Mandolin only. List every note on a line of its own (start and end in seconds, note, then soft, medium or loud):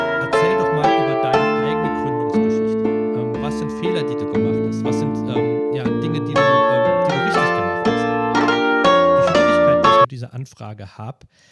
0.00 0.29 E4 medium
0.33 0.80 F4 medium
0.84 1.31 E4 medium
1.34 2.43 F4 medium
6.38 7.07 A4 medium
7.12 7.34 G4 medium
7.37 7.82 F4 medium
7.87 8.33 F4 medium
8.37 8.42 G4 medium
8.43 8.49 F4 medium
8.52 8.84 G4 medium
8.86 9.25 A#4 medium
9.27 9.34 C#5 medium
9.35 9.81 A#4 medium
9.84 10.05 A4 medium